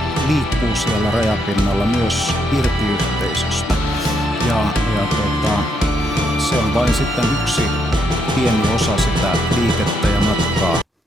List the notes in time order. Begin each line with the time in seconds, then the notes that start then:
Already playing: E2 E3 G3 E4 B4 A5 E6
0.04 E3 G3
0.12 E3 G3
0.16 E1 E3 G3 D6, snare, ride
0.28 E3 G3
0.34 E3 G3
0.42 E3 G3
0.50 B1 E3 G3 E4 B5, kick, ride
0.58 E3 G3
0.65 E3 G3
0.73 E3 G3
0.80 E3 G3
0.87 E1 E3 G3 B3 D6, snare, ride
0.95 E3 G3
1.02 E3 G3
1.10 E3 G3
1.18 E3 G3
1.23 E3 G3, ride
1.33 E3 G3
1.41 E3 G3
1.49 E3 G3
1.57 E1 E2 E3 G3 A4 G5 E6, kick, snare, ride
1.65 E3 G3
1.72 E3 G3
1.80 E3 G3
1.88 E3 G3
1.93 E1 E3 G3, ride
2.03 E3 G3
2.10 E3 G3
2.18 E3 G3
2.26 E1 E3 G3 D6, snare, ride
2.34 E3 G3
2.41 E3 G3
2.49 E3 G3
2.56 E3 G3
2.63 E3 G3 E4 B5, kick, ride
2.70 E3 G3
2.79 E3 G3
2.86 E3 G3
2.93 E3 G3
2.99 B1 E3 G3 B3 D6, snare, ride
3.09 E3 G3
3.17 E3 G3
3.25 E3 G3
3.31 E3 G3, ride
3.35 E1 G3
3.40 E3
3.47 E3 G3
3.55 E3 G3
3.62 E3 G3
3.68 D2 D3 F3 E4 D5 A5 E6, kick, snare, crash
3.76 D3 F3
3.85 D3 F3
3.93 D3 F3
3.99 D3 F3
4.05 D2 D3 F3, snare, ride
4.15 D3 F3
4.24 D3 F3
4.31 D3 F3
4.39 D2 D3 F3 A3 D6, snare, ride
4.46 D3 F3
4.55 D3 F3
4.62 D3 F3
4.70 D3 F3
4.76 A2 D3 F3 E4 C6, kick, snare, ride
4.86 D3 F3
4.94 D3 F3
5.01 D3 F3
5.09 D2 D3 F3 D4 D6, snare, ride
5.18 D3 F3
5.24 D3 F3
5.32 D3 F3
5.40 D3 F3
5.46 D3 A3, snare, ride
5.50 F3
5.56 D3 F3
5.64 D3 F3
5.72 D3 F3
5.81 D2 D3 F3 D5 D6 E6, kick, snare, ride
5.88 D3 F3
5.97 D3 F3
6.03 D3 F3
6.12 D3 F3
6.17 D2 D3 F3, snare, ride
6.28 D3 F3
6.36 D3 F3
6.44 D3 F3
6.51 D2 D3 F3 A3 D6, snare, ride
6.60 D3 F3
6.68 D3 F3
6.74 D3 F3
6.82 D3 F3
6.87 D3 F3 E4 F6, kick, snare, ride
6.98 D3 F3
7.06 D3 F3
7.13 D3 F3
7.21 A1 D3 F3 D4 D6, snare, ride
7.30 D3 F3
7.38 D3 F3
7.45 D3 F3
7.53 D3 F3 A3
7.57 D2 D3, snare, ride
7.61 F3
7.68 D3 F3
7.76 D3 F3
7.85 D3 F3
7.92 E1 E2 E3 G3 B4 G5 E6, kick, snare
7.99 E3 G3
8.08 E3 G3, snare
8.15 E3 G3
8.22 E3 G3
8.28 E1 E3 G3, snare
8.38 E3 G3
8.45 E3 G3, snare
8.55 E3 G3
8.62 E1 E3 G3 D6, snare
8.70 E3 G3
8.77 E3 G3, snare
8.85 E3 G3
8.93 E3 G3
8.98 B1 G3 E4 B5, kick, snare
9.02 E3
9.08 E3 G3
9.15 E3 G3, snare
9.25 E3 G3
9.32 E1 E3 G3 B3 D6, snare
9.39 E3 G3
9.47 E3 G3
9.51 snare
9.55 E3 G3
9.63 E3 G3
9.68 E3 G3, snare
9.73 G3
9.78 E3 G3
9.85 E3 G3, snare
9.93 E3 G3
10.02 E1 E2 E3 G3 A4 B5 E6, kick, snare
10.11 E3 G3
10.19 E3 G3, snare
10.27 E3 G3
10.34 E3 G3
10.38 E1 E3, snare
10.42 E3 G3
10.50 E3 G3
10.56 E3 G3, snare
10.66 E3 G3
10.73 E1 E3 G3 D6, snare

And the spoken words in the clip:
liikkuu siellä rajapinnalla myös irti yhteisöstä. Ja, ja tota, se on vain sitten yksi pieni osa sitä liikettä ja matkaa,